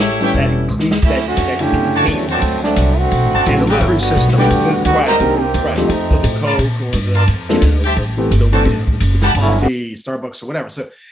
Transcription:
Already playing: A1 A3 E4 G4 C#5
0.20 G3 B3 C#4 E4 G4 C#5 E5 G5, open hi-hat
0.34 E1, kick, open hi-hat
0.69 C#2
0.79 snare
0.91 snare
1.02 D2 F#3 A3 C#4 E4, kick, crash
1.27 D3 A3 C#4 F#4
1.37 F2, kick, hi-hat pedal, ride
1.59 C#3 D3 A3 C#4 E4 G4, ride
1.72 F#2, kick
1.95 D3 A3 C#4 F#4 C#5 D5 A5
2.07 E2 C#3 F#3 A3 D4, kick, hi-hat pedal, ride
2.28 D3 F#3 A3 C4 F#4 C5 D5 A5, ride
2.42 D2, kick, ride
2.63 F#3 A3 C4 D4, snare
2.76 C2, kick, hi-hat pedal, ride
2.97 D3 A3 C4 F#4
3.11 B1, kick, ride
3.24 A1
3.34 F#1 F#4 C5 D5 A5
3.46 A1 D3 F#3 A3 C4 E4, kick, hi-hat pedal, ride
3.67 F#4 B4 D5 G5, ride
3.78 G1 F#3 A3 C#4 E4, kick, ride
4.00 D3 G3 B3 F#4, ride
4.16 B1, kick, hi-hat pedal
4.28 F#4, snare
4.36 D3 G3 A3 B3 F#4 G4 B4 D5 F#5 G5
4.40 snare
4.51 E2, kick, ride
4.72 D3 G3 B3 F#4
4.85 D2 D3 G3 B3 F#4, kick, hi-hat pedal, ride
5.06 G3 C4 D#4 G4 A#4 C5 D#5 A#5, snare, ride
5.20 C2 D#3 A#3 C4 D4 G4, kick, ride
5.40 D#3 A#3 C4 G4
5.54 D#2, kick, hi-hat pedal, ride
5.76 F3 A3 C4 D#4 G4, snare, ride
5.89 F2, kick, ride
6.11 kick
6.24 A2, kick, hi-hat pedal, ride
6.45 F4 A#4 D5 A5
6.58 A#2, kick, ride
6.93 G2, kick, hi-hat pedal, ride
7.15 F4 A#4 D5 A5, ride
7.28 F2, kick, ride
7.49 F3 A#3 C4 D4 A4, snare
7.62 D2, kick, hi-hat pedal, ride
7.84 G4 C5 E5 A5, ride
7.96 A1, kick, ride
8.17 E3 A3 B3 C4 G4
8.31 G1, kick, hi-hat pedal, ride
8.52 E3 A3 C4 D4 F#4 A4 C5 D5 A5, ride
8.65 A1, kick, ride
8.87 kick
9.00 F#1, kick, hi-hat pedal, ride
9.22 G4 B4 F#5 A5, snare
9.34 G1, kick, ride
9.40 F#3 A3 C#4 E4
9.60 D3 A3 B3 F#4

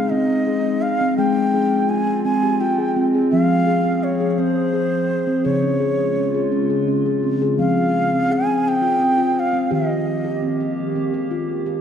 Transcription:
Already playing: G#3 C4 D#4 G#4 F5
0.10 C4 D#5
0.47 G#4
0.82 F5
1.01 C4
1.18 G#3 F4 G#4 G5
1.54 G#4
1.89 C4 G#5
2.07 G#4
2.24 C4 G#5
2.43 G4
2.61 F4 G5
2.78 G#4
2.97 C4
3.15 G#4
3.31 F3 C4 G#4 F5
3.67 G#4
3.85 C4
4.04 C#5
4.20 G#4
4.31 C#5
4.39 C4 C5
4.73 G#4
5.27 C4
5.45 C#3 G#3 F4 G#4 C#5
5.63 C#4
5.80 G#4
6.16 C#4
6.34 G#4
6.52 C#4
6.70 G#4
6.88 C#4
7.06 G#4
7.23 C4
7.42 G#4
7.58 F3 C4 G#4 F5
7.77 F4
8.12 C4
8.30 G#4 G#5
8.47 C4
8.68 G5
8.82 F4
9.00 C4
9.17 F4
9.39 F5
9.53 C4
9.71 D#3 A#3 G4 D#5
9.89 F4
10.25 G4
10.42 C4
10.60 G4
10.96 C4
11.14 G4
11.31 F4
11.66 G4

